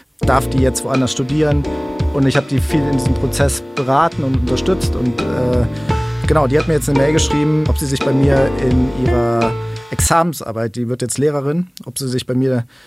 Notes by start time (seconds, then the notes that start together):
0.21 A#1 A#3 C4 D4 F4 A4, kick, ride
0.58 kick, ride
0.94 cross-stick, hi-hat pedal, ride
1.17 muted upright bass stroke
1.29 C2, ride
1.51 kick
1.63 D2 F#3 C4 D4 D#4 A4, ride
1.88 muted upright bass stroke
1.99 D2, kick, ride
2.22 ride
2.34 cross-stick, hi-hat pedal, ride
2.58 kick
2.69 G1 F3 A#3 C4 D4 A4, ride
2.93 ride
3.06 G1, kick, ride
3.41 kick, ride
3.77 cross-stick, hi-hat pedal, ride
4.00 muted upright bass stroke
4.12 A1, ride
4.35 kick
4.47 F1 F3 A#3 C4 D#4 G4, ride
4.83 kick, ride
5.05 G1, ride
5.17 F1 D#3 A3 C4 D4 G4, cross-stick, hi-hat pedal, ride
5.53 A1, kick, ride
5.77 ride
5.89 A#1 A4, kick, crash, ride
6.24 kick, ride
6.60 cross-stick, hi-hat pedal, ride
6.94 F#3 C4 D4 D#4 A4 A#4, ride
7.17 kick
7.30 D2 A4, ride
7.66 D2, kick, ride
7.88 ride
8.00 A#3 C4 D4 F4 A4, cross-stick, hi-hat pedal, ride
8.23 kick
8.32 A#3 C4 F#4
8.36 G1 D4 F4 G4 A4, ride
8.59 ride
8.71 kick, ride
9.06 F4, kick, ride
9.41 A1 A4, cross-stick, hi-hat pedal, ride
9.76 ride
9.99 kick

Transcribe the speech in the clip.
darf die jetzt woanders studieren? Und ich habe die viel in diesem Prozess beraten und unterstützt und äh, Genau, die hat mir jetzt eine Mail geschrieben, ob sie sich bei mir in ihrer Examensarbeit, die wird jetzt Lehrerin, ob sie sich bei mir